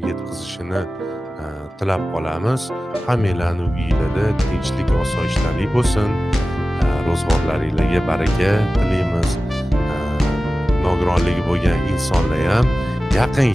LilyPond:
<<
  \new Staff \with { instrumentName = "Trumpet" } { \time 4/4 \key c \mixolydian \tempo 4 = 124 r1 | r1 | d'4 e'4 c''4. bes'8 | a'4 g'4 f'4 f'8. r16 |
f'4 g'4 e''4 r8 d''8 | c''4 bes'4 a'4 d''4 | c''4 c''4 c''8. a'8. g'8 | }
  \new Staff \with { instrumentName = "Accordion" } { \time 4/4 \key c \mixolydian << { <c g' e''>1 | <f a' f''>1 | r1 | r1 |
r1 | r1 | r1 | } \\ { c'1~ | c'1 | r1 | r1 |
r1 | r1 | r1 | } >> }
  \new Staff \with { instrumentName = "Grand piano" } { \time 4/4 \key c \mixolydian <e' g' c''>4 r8 <e' g' d''>8 <e' g' bes'>4. r8 | <f' a' c''>4 r8 <f' a' c''>8 <f' a' d''>4. r8 | <e' g' c''>8. r16 <e' g' bes'>8 <e' g' c''>8 <e' g' c''>8. r16 <e' g' c''>8. r16 | <c' f' a'>8. r16 <c' f' a'>8 <c' f' a'>8 <c' f' a'>8. r16 <c' f' a'>8. r16 |
<d' f' bes'>8. r16 <d' f' bes'>8 <d' f' bes'>8 <d' f' bes'>8. r16 <d' f' g'>8. r16 | <d' e' f' a'>8. r16 <d' f' g'>8 <d' f' a'>8 <d' f' a'>8. r16 <d' f' a'>8. r16 | <c' e' fis' g'>8. r16 <c' e' g'>8 <c' e' bes'>8 <c' e' g'>8. r16 <c' e' a'>8. r16 | }
  \new Staff \with { instrumentName = "Grand piano" } { \clef bass \time 4/4 \key c \mixolydian <c, g,>1 | <f, c>1 | g,4. r2 r8 | c4. r2 r8 |
<bes, f>4. r2 r8 | a,4. r2 r8 | g,4. r2 r8 | }
  \new Staff \with { instrumentName = "Picked electric bass" } { \clef bass \time 4/4 \key c \mixolydian r1 | r1 | c,8 c,8 c,8 c,8 c,8 bes,,8 c,8 g,,8 | f,,8 f,,8 f,,8 f,,8 f,,8 e,,8 f,,8 a,,8 |
bes,,8 bes,,8 bes,,8 bes,,8 bes,,8 a,,8 bes,,8 c,8 | d,8 d,8 d,8 d,8 d,8 c,8 d,8 bes,,8 | c,8 c,8 c,8 c,8 c,8 bes,,8 c,8 g,,8 | }
  \new DrumStaff \with { instrumentName = "Drums" } \drummode { \time 4/4 r4 r4 r4 r4 | r4 r4 sn8 tommh16 tommh16 toml8 tomfh16 tomfh16 | <cymc bd>4 <hc bd sn>4 bd4 <hc bd sn>4 | bd4 <hc bd sn>4 bd4 <hc bd sn>4 |
bd4 <hc bd sn>4 bd4 <hc bd sn>4 | bd4 <hc bd sn>4 bd4 <hc bd sn>4 | bd4 <hc bd sn>4 bd4 <hc bd sn>4 | }
>>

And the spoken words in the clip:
yetkazishini tilab qolamiz. Hammanglarni uyinglarda tinchlik osoyishtalik bo'lsin. Э, ro'zg'orlaringlarga baraka tilaymiz э, nogironligi bo'lgan insonlar ham yaqin